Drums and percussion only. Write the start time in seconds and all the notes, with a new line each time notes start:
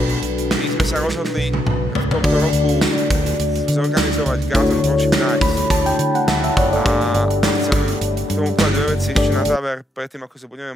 0.09 closed hi-hat
0.23 closed hi-hat
0.38 closed hi-hat
0.51 snare
0.67 closed hi-hat
0.80 kick, closed hi-hat
0.96 closed hi-hat
1.09 snare
1.25 snare
1.54 high tom
1.67 mid tom
1.95 floor tom
2.11 floor tom
2.24 kick, crash
2.40 closed hi-hat
2.53 closed hi-hat
2.69 closed hi-hat
2.81 snare, tambourine
2.98 closed hi-hat
3.10 kick, closed hi-hat
3.26 closed hi-hat
3.40 closed hi-hat
3.56 closed hi-hat
3.68 closed hi-hat
3.84 closed hi-hat
3.97 snare, tambourine
4.13 closed hi-hat
4.26 closed hi-hat
4.42 closed hi-hat
4.55 kick, closed hi-hat
4.71 closed hi-hat
4.84 closed hi-hat
5.00 closed hi-hat
5.12 snare, tambourine
5.29 closed hi-hat
5.41 kick, closed hi-hat
5.57 closed hi-hat
5.70 kick, closed hi-hat
5.86 closed hi-hat
5.99 closed hi-hat
6.15 closed hi-hat
6.28 snare, tambourine
6.44 closed hi-hat
6.57 kick, closed hi-hat
6.73 closed hi-hat
6.86 kick, closed hi-hat
7.01 closed hi-hat
7.15 closed hi-hat
7.30 closed hi-hat
7.43 snare, tambourine
7.59 closed hi-hat
7.72 kick, closed hi-hat
7.88 closed hi-hat
8.01 closed hi-hat
8.17 closed hi-hat
8.30 closed hi-hat
8.46 closed hi-hat
8.59 snare, tambourine
8.75 closed hi-hat
8.88 closed hi-hat
9.03 closed hi-hat
9.16 kick, closed hi-hat
9.32 closed hi-hat
9.45 closed hi-hat